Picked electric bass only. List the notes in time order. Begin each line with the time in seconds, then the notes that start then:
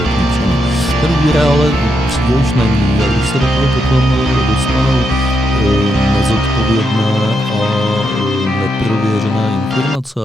0.05 C2
0.47 C2
0.88 C2
1.30 C2
1.73 C2
2.15 C2
2.58 C2
3.42 C2
3.84 C2
4.26 C2
4.68 C2
5.11 C2
5.95 C2
6.37 C2